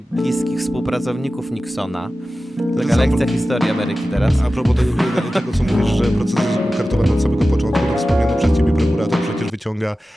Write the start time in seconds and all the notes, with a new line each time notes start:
0.11 F3 A#3 C4
0.17 D4 A4
2.56 F3 A#3 C4 D4 A#4
2.91 A#1 F3 A#3 C4, kick, closed hi-hat
2.96 D4 A4
3.28 closed hi-hat
3.61 snare, clap, closed hi-hat
3.96 closed hi-hat
4.15 C2
4.28 kick, closed hi-hat
4.50 muted upright bass stroke
4.65 A#1, kick, closed hi-hat
4.99 snare, clap, closed hi-hat
5.33 closed hi-hat
5.53 F1, closed hi-hat
5.65 G#1 F#3 G#3 B3, closed hi-hat
5.70 D#4 G#4
6.04 closed hi-hat
6.37 F#4 D#5, snare, clap, closed hi-hat
6.57 F4 C#5
6.72 closed hi-hat
6.91 G#1 D#4 B4
7.02 C#2 F3 B3 C#4, kick, closed hi-hat
7.08 D#4 G#4
7.41 C#2, kick, closed hi-hat
7.73 B4 C#5 G#5, snare, clap, closed hi-hat
7.94 G#4 F5
8.09 F4 C#5 F5, kick, closed hi-hat
8.29 D#4 B4, closed hi-hat
8.42 D#2 F3 A#3 D4, kick, closed hi-hat
8.46 D#4 G4
8.79 closed hi-hat
9.13 snare, clap, closed hi-hat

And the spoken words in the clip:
bliskich współpracowników Nixona. Taka sam- lekcja historii Ameryki teraz. A propos tego, tego, co mówisz, że proces jest ukartowany od samego początku, to wspomniany przez ciebie prokurator przecież wyciąga